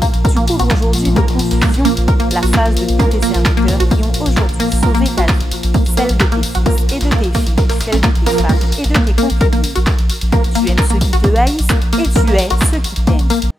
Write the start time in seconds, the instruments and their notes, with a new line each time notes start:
Already playing: synth drone A#2 F3
0.02 synth arpeggio sound A#3, kick, closed hi-hat, open hi-hat, ride, tambourine
0.14 sub bass A#1, closed hi-hat, ride, tambourine
0.25 synth arpeggio sound A#4, kick, closed hi-hat, ride, tambourine
0.36 sub bass A#1, synth arpeggio sound A#3, closed hi-hat, ride, tambourine
0.48 closed hi-hat, open hi-hat, ride, tambourine
0.59 sub bass A#1, synth arpeggio sound F#4, closed hi-hat, ride, tambourine
0.70 synth arpeggio sound A#3, kick, snare, clap, closed hi-hat, ride, tambourine
0.82 sub bass A#1, closed hi-hat, ride
0.93 closed hi-hat, open hi-hat, ride, tambourine
1.05 sub bass A#1, closed hi-hat, ride, tambourine
1.16 synth stab F3 A#3 A#4, synth arpeggio sound A#3, kick, closed hi-hat, ride, tambourine
1.28 sub bass A#1, snare, closed hi-hat, ride, tambourine
1.39 closed hi-hat, open hi-hat, ride, tambourine
1.51 sub bass A#1, snare, closed hi-hat, ride, tambourine
1.62 synth arpeggio sound A#3, kick, snare, clap, closed hi-hat, ride, tambourine
1.74 sub bass A#1, snare, closed hi-hat, ride, tambourine
1.85 synth arpeggio sound A#3, closed hi-hat, open hi-hat, ride, tambourine
1.97 sub bass A#1, closed hi-hat, ride, tambourine
2.08 synth arpeggio sound A#4, kick, closed hi-hat, ride, tambourine
2.20 sub bass A#1, synth arpeggio sound A#3, closed hi-hat, ride, tambourine
2.31 closed hi-hat, open hi-hat, ride, tambourine
2.43 sub bass A#1, synth arpeggio sound F#4, closed hi-hat, ride, tambourine
2.53 synth arpeggio sound A#3, kick, snare, clap, closed hi-hat, ride, tambourine
2.66 sub bass A#1, snare, closed hi-hat, ride
2.77 closed hi-hat, open hi-hat, ride, tambourine
2.88 sub bass A#1, closed hi-hat, ride, tambourine
2.99 synth stab F3 A#3 A#4, synth arpeggio sound A#3, kick, closed hi-hat, ride, tambourine
3.11 sub bass A#1, closed hi-hat, ride, tambourine
3.22 synth arpeggio sound A#3, closed hi-hat, open hi-hat, ride, tambourine
3.34 sub bass A#1, snare, closed hi-hat, ride, tambourine
3.45 synth arpeggio sound A#4, kick, snare, clap, closed hi-hat, ride, tambourine
3.57 sub bass A#1, synth arpeggio sound A#3, closed hi-hat, ride, tambourine
3.68 kick, closed hi-hat, open hi-hat, ride, tambourine
3.80 sub bass A#1, synth arpeggio sound F#4, closed hi-hat, ride, tambourine
3.91 synth arpeggio sound A#3, kick, closed hi-hat, ride, tambourine
4.03 sub bass A#1, closed hi-hat, ride, tambourine
4.14 closed hi-hat, open hi-hat, ride, tambourine
4.26 sub bass A#1, closed hi-hat, ride, tambourine
4.37 synth arpeggio sound A#3, kick, snare, clap, closed hi-hat, ride, tambourine
4.49 sub bass A#1, closed hi-hat, ride
4.60 synth arpeggio sound A#3, closed hi-hat, open hi-hat, ride, tambourine
4.72 sub bass A#1, closed hi-hat, ride, tambourine
4.83 synth stab F3 A#3 A#4, synth arpeggio sound A#4, kick, closed hi-hat, ride, tambourine
4.94 sub bass A#1, synth arpeggio sound A#3, snare, closed hi-hat, ride, tambourine
5.06 closed hi-hat, open hi-hat, ride, tambourine
5.17 sub bass A#1, synth arpeggio sound F#4, snare, closed hi-hat, ride, tambourine
5.28 synth arpeggio sound A#3, kick, snare, clap, closed hi-hat, ride, tambourine
5.40 sub bass A#1, snare, closed hi-hat, ride, tambourine
5.51 closed hi-hat, open hi-hat, ride, tambourine
5.63 sub bass A#1, closed hi-hat, ride, tambourine
5.74 synth arpeggio sound A#3, kick, closed hi-hat, ride, tambourine
5.86 sub bass A#1, closed hi-hat, ride, tambourine
5.97 synth arpeggio sound A#3, closed hi-hat, open hi-hat, ride, tambourine
6.09 sub bass A#1, closed hi-hat, ride, tambourine
6.20 synth arpeggio sound A#4, kick, snare, clap, closed hi-hat, ride, tambourine
6.32 sub bass A#1, synth arpeggio sound A#3, snare, closed hi-hat, ride
6.43 closed hi-hat, open hi-hat, ride, tambourine
6.55 sub bass A#1, synth arpeggio sound F#4, closed hi-hat, ride, tambourine
6.66 synth stab F3 A#3 A#4, synth arpeggio sound A#3, kick, closed hi-hat, ride, tambourine
6.78 sub bass A#1, closed hi-hat, ride, tambourine
6.89 closed hi-hat, open hi-hat, ride, tambourine
7.01 sub bass A#1, snare, closed hi-hat, ride, tambourine
7.12 synth arpeggio sound A#3, kick, snare, clap, closed hi-hat, ride, tambourine
7.24 sub bass A#1, closed hi-hat, ride, tambourine
7.35 synth arpeggio sound A#3, kick, snare, closed hi-hat, open hi-hat, ride, tambourine
7.47 sub bass A#1, snare, closed hi-hat, ride, tambourine
7.58 synth arpeggio sound A#4, kick, snare, closed hi-hat, ride, tambourine
7.69 sub bass A#1, synth arpeggio sound A#3, snare, closed hi-hat, ride, tambourine
7.80 snare, closed hi-hat, open hi-hat, ride, tambourine
7.92 sub bass A#1, synth arpeggio sound C#4, snare, closed hi-hat, ride, tambourine
8.03 synth arpeggio sound A#3, kick, snare, clap, closed hi-hat, ride, tambourine
8.15 sub bass A#1, snare, closed hi-hat, ride, tambourine
8.26 synth stab F3 A#3 A#4, snare, closed hi-hat, open hi-hat, ride, tambourine
8.38 sub bass A#1, snare, closed hi-hat, ride, tambourine
8.49 synth stab F3 A#3 A#4, synth arpeggio sound A#3, kick, closed hi-hat, crash, ride, tambourine
8.61 sub bass A#1, snare, closed hi-hat, ride, tambourine
8.72 closed hi-hat, open hi-hat, ride, tambourine
8.84 sub bass A#1, snare, closed hi-hat, ride, tambourine
8.95 synth arpeggio sound A#3, kick, snare, clap, closed hi-hat, ride, tambourine
9.07 sub bass A#1, snare, closed hi-hat, ride
9.18 synth arpeggio sound A#3, closed hi-hat, open hi-hat, ride, tambourine
9.30 sub bass A#1, closed hi-hat, ride, tambourine
9.41 synth arpeggio sound A#4, kick, closed hi-hat, ride, tambourine
9.53 sub bass A#1, synth arpeggio sound A#3, closed hi-hat, ride, tambourine
9.64 closed hi-hat, open hi-hat, ride, tambourine
9.75 sub bass A#1, synth arpeggio sound F#4, closed hi-hat, ride, tambourine
9.87 synth arpeggio sound A#3, kick, snare, clap, closed hi-hat, ride, tambourine
9.98 sub bass A#1, snare, closed hi-hat, ride
10.09 closed hi-hat, open hi-hat, ride, tambourine
10.21 sub bass A#1, closed hi-hat, ride, tambourine
10.32 synth stab F3 A#3 A#4, synth arpeggio sound A#3, kick, closed hi-hat, ride, tambourine
10.44 sub bass A#1, closed hi-hat, ride, tambourine
10.55 synth arpeggio sound A#3, closed hi-hat, open hi-hat, ride, tambourine
10.67 sub bass A#1, snare, closed hi-hat, ride, tambourine
10.78 synth arpeggio sound A#4, kick, snare, clap, closed hi-hat, ride, tambourine
10.90 sub bass A#1, synth arpeggio sound A#3, closed hi-hat, ride, tambourine
11.01 kick, closed hi-hat, open hi-hat, ride, tambourine
11.13 sub bass A#1, synth arpeggio sound F#4, closed hi-hat, ride, tambourine
11.24 synth arpeggio sound A#3, kick, closed hi-hat, ride, tambourine
11.36 sub bass A#1, closed hi-hat, ride, tambourine
11.47 closed hi-hat, open hi-hat, ride, tambourine
11.59 sub bass A#1, closed hi-hat, ride, tambourine
11.70 synth arpeggio sound A#3, kick, snare, clap, closed hi-hat, ride, tambourine
11.82 sub bass A#1, closed hi-hat, ride, tambourine
11.93 synth arpeggio sound A#3, closed hi-hat, open hi-hat, ride, tambourine
12.04 sub bass A#1, closed hi-hat, ride, tambourine
12.16 synth stab F3 A#3 A#4, synth arpeggio sound A#4, kick, closed hi-hat, ride, tambourine
12.27 sub bass A#1, synth arpeggio sound A#3, snare, closed hi-hat, ride, tambourine
12.38 closed hi-hat, open hi-hat, ride, tambourine
12.50 sub bass A#1, synth arpeggio sound F#4, snare, closed hi-hat, ride, tambourine
12.61 synth arpeggio sound A#3, kick, snare, clap, closed hi-hat, ride, tambourine
12.73 sub bass A#1, snare, closed hi-hat, ride
12.84 closed hi-hat, open hi-hat, ride, tambourine
12.96 sub bass A#1, closed hi-hat, ride, tambourine
13.07 synth arpeggio sound A#3, kick, closed hi-hat, ride, tambourine
13.19 sub bass A#1, closed hi-hat, ride, tambourine
13.30 synth arpeggio sound A#3, closed hi-hat, open hi-hat, ride, tambourine
13.42 sub bass A#1, closed hi-hat, ride, tambourine